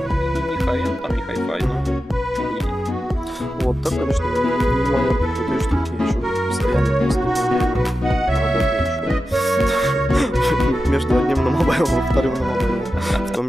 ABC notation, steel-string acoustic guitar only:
X:1
M:2/4
L:1/8
Q:"Swing" 1/4=116
K:E
V:1 name="Steel-string acoustic guitar"
z [G,CE] z [G,CE] | z [^A,CF] z [A,CF] | z [B,DF] z [B,DF] | z [B,EG] z [B,EG] |
z [B,EG] z [B,EG] | z [A,CE] z [A,CE] | z [^A,CF] z [A,CF] | z [B,DF] z [B,DF] |
z [G,CE] z [G,CE] | z [^A,CF] z [A,CF] | z [B,DF] z [B,DF] | z [B,EG] z [B,EG] |
[K:Em] z [B,EG] z [B,EG] |]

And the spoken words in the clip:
не, не- не high-end, там не hi-fi, но Мгм. почему бы и нет. Вот, так, конечно, неимоверно крутые штуки. Я еще постоянно в последнее время работаю еще между одним намобайлом и вторым намобайлом. В том